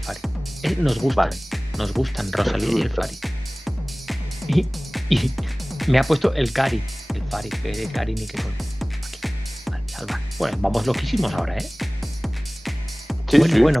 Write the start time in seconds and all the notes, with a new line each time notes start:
0.03 open hi-hat, tambourine
0.14 closed hi-hat, tambourine
0.24 kick, closed hi-hat
0.35 mid tom
0.46 open hi-hat, tambourine
0.56 closed hi-hat, tambourine
0.67 kick, clap, closed hi-hat
0.78 mid tom
0.89 open hi-hat, tambourine
0.99 closed hi-hat, mid tom, tambourine
1.10 kick, closed hi-hat, tambourine
1.31 open hi-hat, tambourine
1.42 closed hi-hat, tambourine
1.53 kick, clap, closed hi-hat
1.74 kick, open hi-hat, tambourine
1.85 closed hi-hat, tambourine
1.95 kick, closed hi-hat, tambourine
2.06 clap
2.17 open hi-hat, tambourine
2.28 closed hi-hat, tambourine
2.38 kick, clap, closed hi-hat
2.60 open hi-hat, tambourine
2.71 closed hi-hat, tambourine
2.81 kick, closed hi-hat, tambourine
3.03 open hi-hat, tambourine
3.13 closed hi-hat, tambourine
3.24 kick, clap, closed hi-hat
3.46 open hi-hat, tambourine
3.56 closed hi-hat, tambourine
3.67 kick, closed hi-hat
3.78 mid tom
3.88 open hi-hat, tambourine
3.99 closed hi-hat, tambourine
4.10 kick, clap, closed hi-hat
4.20 mid tom
4.31 open hi-hat, tambourine
4.42 closed hi-hat, mid tom, tambourine
4.53 kick, closed hi-hat, tambourine
4.63 closed hi-hat
4.74 open hi-hat, mid tom, tambourine
4.85 closed hi-hat, tambourine
4.95 kick, clap, closed hi-hat
5.17 kick, open hi-hat, tambourine
5.28 closed hi-hat, tambourine
5.38 kick, closed hi-hat, tambourine
5.49 clap, closed hi-hat
5.60 open hi-hat, mid tom, tambourine
5.71 closed hi-hat, mid tom, tambourine
5.81 kick, clap, closed hi-hat, tambourine
6.03 open hi-hat, tambourine
6.13 closed hi-hat, tambourine
6.24 kick, closed hi-hat, tambourine
6.46 open hi-hat, tambourine
6.56 closed hi-hat, tambourine
6.67 kick, clap, closed hi-hat
6.88 open hi-hat, tambourine
6.99 closed hi-hat, tambourine
7.10 kick, closed hi-hat
7.21 mid tom
7.31 open hi-hat, tambourine
7.42 closed hi-hat, tambourine
7.53 kick, clap, closed hi-hat
7.63 mid tom
7.74 open hi-hat, tambourine
7.85 closed hi-hat, mid tom, tambourine
7.95 kick, closed hi-hat, tambourine
8.17 open hi-hat, tambourine
8.28 closed hi-hat, tambourine
8.38 kick, clap, closed hi-hat
8.60 kick, open hi-hat, tambourine
8.70 closed hi-hat, tambourine
8.81 kick, closed hi-hat, tambourine
8.92 clap
9.03 open hi-hat, tambourine
9.13 closed hi-hat, tambourine
9.24 kick, clap, closed hi-hat
9.46 open hi-hat, tambourine
9.56 closed hi-hat, tambourine
9.67 kick, closed hi-hat
9.88 open hi-hat, tambourine
9.99 closed hi-hat, tambourine
10.10 kick, clap, closed hi-hat
10.31 open hi-hat, tambourine
10.42 closed hi-hat, tambourine
10.53 kick, closed hi-hat
10.63 mid tom
10.74 open hi-hat, tambourine
10.85 closed hi-hat, tambourine
10.96 kick, clap, closed hi-hat
11.06 mid tom
11.17 open hi-hat, tambourine
11.28 closed hi-hat, mid tom, tambourine
11.38 kick, closed hi-hat, tambourine
11.60 open hi-hat, tambourine
11.71 closed hi-hat, tambourine
11.81 kick, clap, closed hi-hat
12.03 kick, open hi-hat, tambourine
12.13 closed hi-hat, tambourine
12.24 kick, closed hi-hat, tambourine
12.35 clap
12.45 open hi-hat, tambourine
12.56 closed hi-hat, tambourine
12.67 kick, clap, closed hi-hat, tambourine
12.88 open hi-hat, tambourine
12.99 closed hi-hat, tambourine
13.10 kick, closed hi-hat, tambourine
13.31 open hi-hat, ride, tambourine
13.42 closed hi-hat, tambourine
13.53 kick, clap, closed hi-hat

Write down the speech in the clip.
Fari. Nos gustan. Vale. Nos gustan Rosalía y el Fari. Y, y me ha puesto el Cari. El Fari, que el Cari ni qué coño. Aquí. Vale, salvar. Bueno, vamos loquísimos ahora, ¿eh? Sí, bueno, sí, bueno,